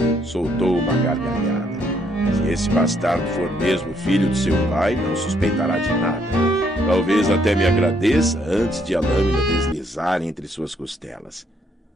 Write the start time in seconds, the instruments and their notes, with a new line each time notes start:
0.00 upright bass D#2, steel-string acoustic guitar D#4 G4
0.43 upright bass A#1, steel-string acoustic guitar C3 G3 A#3 D#4 G4
0.74 cello D4
0.88 upright bass C2, steel-string acoustic guitar C3 G3 A#3 D#4 G4, cello C4
1.19 cello A#3
1.33 upright bass A#1, steel-string acoustic guitar F3 G#3 C#4 F4 A#4, cello G#3
1.64 cello C3
1.79 upright bass G#1, steel-string acoustic guitar F3 G#3 C#4 F4 A#4, cello F3
2.09 cello G#3
2.24 upright bass G1, steel-string acoustic guitar D#3 A#3 C#4 G4 A#4, cello G3
2.55 cello G#3
2.69 upright bass A#1, steel-string acoustic guitar D#3 A#3 C#4 G4 A#4, cello F3
3.00 cello D#3
3.14 upright bass G#1, cello D3, steel-string acoustic guitar D#3 G3 C4 D#4 G#4
3.45 cello D#3
3.59 upright bass A#1, steel-string acoustic guitar D#3 G3 C4 D#4 G#4, cello E3
3.89 cello F3, muted upright bass stroke
4.05 upright bass C2, steel-string acoustic guitar D#3 G3 C4 D#4 G#4, cello G3
4.50 upright bass D#2, steel-string acoustic guitar D#3 G3 C4 D#4 G#4, cello F3
4.80 cello D3
4.95 upright bass F2, cello D#3, steel-string acoustic guitar F3 C4 D#4 G#4
5.26 cello G3
5.40 upright bass G#2, steel-string acoustic guitar F3 C4 D#4 G#4, cello C4
5.72 cello D#4
5.86 upright bass A#2, steel-string acoustic guitar D3 F3 A#3 D4 G#4, cello D4
6.19 cello F4
6.30 upright bass F2, steel-string acoustic guitar D3 F3 A#3 D4 G#4
6.34 cello G4
6.59 cello D#4, muted upright bass stroke
6.76 upright bass D#2, steel-string acoustic guitar D#3 G3 A#3 D4 G4, cello D4
7.04 cello A#3, muted upright bass stroke
7.21 upright bass F2, steel-string acoustic guitar D#3 G3 A#3 D4 G4, cello D#4
7.53 cello F4
7.67 upright bass G2, steel-string acoustic guitar D#3 G3 A#3 D4 G4
8.11 upright bass D#2, steel-string acoustic guitar D#3 G3 A#3 D4 G4
8.57 upright bass D2, steel-string acoustic guitar D3 F3 C4 D4 G#4
9.02 upright bass C2, steel-string acoustic guitar D3 F3 C4 D4 G#4
9.06 cello G4
9.34 cello G#4
9.48 upright bass C#2, steel-string acoustic guitar C#3 G#3 B3 F4 G#4